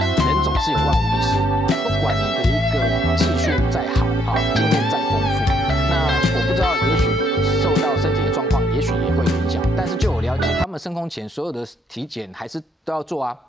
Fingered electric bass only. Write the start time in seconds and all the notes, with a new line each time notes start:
Already playing: F#2
0.18 D2
0.76 D2
0.93 A1
1.31 G1
1.89 G1
2.45 A1
3.04 E2
3.58 A1
3.96 A1
4.55 A2
5.10 G1
5.68 C#2
6.23 A1
6.82 A1
7.37 G1
7.96 G1
8.51 A1
9.08 E2
9.64 A1
10.02 E1
10.60 E2